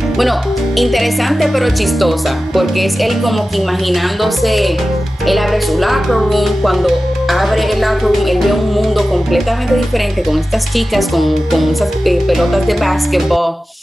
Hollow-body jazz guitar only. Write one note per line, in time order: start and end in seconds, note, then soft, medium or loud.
0.01 0.13 D#3 medium
0.01 0.13 A#3 medium
0.01 0.14 D4 medium
0.57 0.81 D#3 soft
0.57 0.82 A#3 soft
0.57 0.82 D4 medium
1.83 2.08 D#3 soft
1.83 2.08 A#3 medium
1.83 2.08 D4 medium
2.53 3.06 D#3 medium
2.53 3.07 A#3 medium
2.53 3.07 D4 medium
3.10 3.35 D#3 soft
3.10 3.35 A#3 medium
3.10 3.35 D4 medium
4.23 4.35 F3 soft
4.23 4.35 G#3 soft
4.23 4.35 D#4 medium
4.23 4.35 G4 soft
4.78 5.03 F3 medium
4.78 5.03 G#3 medium
4.78 5.03 D#4 medium
4.78 5.03 G4 medium
5.20 5.45 F3 soft
5.20 5.45 G#3 medium
5.20 5.45 D#4 medium
5.20 5.45 G4 medium
5.90 6.43 F3 medium
5.90 6.44 G#3 medium
5.90 6.44 D#4 medium
5.90 6.44 G4 medium
8.42 8.55 D#3 medium
8.42 8.55 A#3 medium
8.42 8.56 D4 medium
9.26 9.39 D#3 medium
9.26 9.39 A#3 medium
9.26 9.40 D4 medium
9.67 9.81 D#3 medium
9.67 9.81 A#3 medium
9.67 9.81 D4 medium
10.94 11.07 F3 medium
10.94 11.07 B3 medium
10.94 11.07 D4 medium
11.50 11.75 F3 soft
11.50 11.76 B3 medium
11.50 11.76 D4 medium
12.35 12.60 F3 medium
12.35 12.60 B3 medium
12.35 12.61 D4 medium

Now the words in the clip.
bueno, interesante pero chistosa, porque es él como que imaginándose, él abre su locker room, cuando abre el locker room, él ve un mundo completamente diferente con estas chicas, con, con esas eh, pelotas de básquetbol,